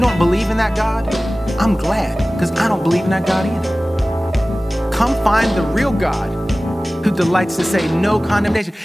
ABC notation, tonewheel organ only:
X:1
M:12/8
L:1/8
Q:3/8=56
K:Amix
V:1 name="Tonewheel organ"
[CEGA]12 | [CEGA]12 |]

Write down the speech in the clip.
don't believe in that God, I'm glad because I don't believe in that God either. Come find the real God who delights to say no condemnation.